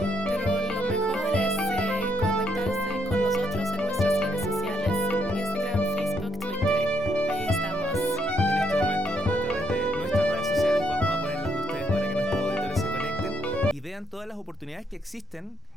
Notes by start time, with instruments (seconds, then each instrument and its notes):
Already playing: grand piano G1 G2
0.01 grand piano G3, soprano saxophone E5, accordion E5, bodhran
0.25 grand piano B3, accordion D5, soprano saxophone D5, bodhran
0.36 accordion C5, soprano saxophone C5
0.45 grand piano G1 G2, accordion D5, soprano saxophone D5, bodhran
0.69 grand piano D3, accordion C5, soprano saxophone C5, bodhran
0.80 soprano saxophone B4, accordion B4
0.89 grand piano F#3, accordion A4, soprano saxophone A4, bodhran
1.13 grand piano A3, accordion C5, soprano saxophone C5, bodhran
1.23 soprano saxophone C5 D5, accordion D5
1.33 grand piano G1 G2, accordion E5, soprano saxophone E5, bodhran
1.57 grand piano E3, soprano saxophone G5, accordion G5, bodhran
1.67 soprano saxophone F#5, accordion F#5
1.77 grand piano G3, soprano saxophone E5, accordion E5, bodhran
1.88 soprano saxophone C5, accordion C5
2.01 grand piano B3, soprano saxophone B4, accordion B4, bodhran
2.20 grand piano G1 G2, soprano saxophone A4, accordion A4, bodhran
2.46 grand piano E3, soprano saxophone C5, accordion C5, bodhran
2.55 soprano saxophone B4, accordion B4
2.66 grand piano A3, soprano saxophone C5, accordion C5, bodhran
2.91 grand piano C4, bodhran
3.11 grand piano G1 G2, soprano saxophone B4, accordion B4, bodhran
3.35 grand piano D3, accordion B4, soprano saxophone B4, bodhran
3.43 accordion D5, soprano saxophone D5
3.54 grand piano G3, soprano saxophone E5, accordion E5, bodhran
3.78 grand piano B3, accordion D5, soprano saxophone D5, bodhran
3.89 accordion C5, soprano saxophone C5
3.98 grand piano G1 G2, accordion D5, soprano saxophone D5, bodhran
4.22 grand piano D3, accordion C5, bodhran
4.33 accordion B4, soprano saxophone B4
4.43 grand piano F#3, accordion A4, soprano saxophone A4, bodhran
4.67 grand piano A3, accordion D5, soprano saxophone D5, bodhran
4.81 soprano saxophone C5
4.86 grand piano G1 G2, accordion B4, soprano saxophone B4, bodhran
5.10 grand piano E3, accordion B4, bodhran
5.21 soprano saxophone D5, accordion D5
5.29 grand piano G3, soprano saxophone E5, bodhran
5.33 accordion E5
5.55 grand piano B3, soprano saxophone D5, accordion D5
5.74 grand piano G1 G2, soprano saxophone D5, accordion D5, bodhran
5.98 grand piano D3, bodhran
6.17 grand piano G3, bodhran
6.42 grand piano B3, soprano saxophone B4, accordion B4, bodhran
6.52 soprano saxophone C5, accordion C5
6.62 grand piano D1 D2, soprano saxophone D5, accordion D5, bodhran
6.85 accordion D5, soprano saxophone D5
6.99 accordion D5
7.06 grand piano D4 E4 F#4, bodhran
7.13 accordion D5, soprano saxophone D5
7.28 soprano saxophone F#5, accordion F#5, bodhran
7.40 bodhran
7.48 grand piano A1, soprano saxophone E5, accordion E5, bodhran
7.68 accordion D5 E5
7.73 soprano saxophone D5
7.82 accordion C#5, soprano saxophone C#5
7.92 grand piano D4 E4 F#4, accordion B4, soprano saxophone B4, bodhran
8.17 soprano saxophone E5, accordion E5, bodhran
8.26 accordion F#5, soprano saxophone F#5, bodhran
8.37 grand piano G1 G2, accordion G5, soprano saxophone G5, bodhran
8.59 accordion E5, soprano saxophone E5 F#5
8.71 accordion D5, soprano saxophone D5
8.80 grand piano B3 D4 G4, accordion F#5, soprano saxophone F#5, bodhran
9.05 accordion E5, soprano saxophone E5, bodhran
9.16 soprano saxophone D5, accordion D5, bodhran
9.26 grand piano D1 D2, accordion B4, soprano saxophone B4, bodhran
9.50 soprano saxophone C#5, accordion C#5, bodhran
9.59 soprano saxophone D5, accordion D5
9.69 grand piano B3 D4 G4, accordion B4, soprano saxophone B4, bodhran
9.93 accordion B4, bodhran
10.03 accordion C5, soprano saxophone C5, bodhran
10.12 grand piano D1 D2, accordion D5, soprano saxophone D5, bodhran
10.33 accordion D5, soprano saxophone E5
10.40 soprano saxophone D5
10.56 grand piano D4 E4 F#4, bodhran
10.80 accordion F#5, soprano saxophone F#5
10.92 bodhran
11.00 grand piano A1, accordion E5, soprano saxophone E5, bodhran
11.24 soprano saxophone D5, accordion D5
11.34 accordion F#5
11.44 grand piano D4 E4 F#4, soprano saxophone E5, accordion E5, bodhran
11.68 accordion B4, bodhran
11.79 accordion C#5, bodhran
11.88 grand piano G1 G2, soprano saxophone D5, accordion D5, bodhran
12.14 soprano saxophone D5, accordion D5
12.27 soprano saxophone E5
12.32 grand piano B3 D4 G4, bodhran
12.41 soprano saxophone D5
12.50 soprano saxophone G5
12.56 soprano saxophone F#5, accordion F#5, bodhran
12.67 accordion D5, bodhran
12.76 grand piano D1 D2, soprano saxophone E5, accordion E5, bodhran
13.00 bodhran
13.19 grand piano D4 E4 F#4, bodhran
13.43 soprano saxophone B4, accordion B4, bodhran
13.53 soprano saxophone C#5, accordion C#5, bodhran
13.63 grand piano D1 D2, soprano saxophone D5, accordion D5, bodhran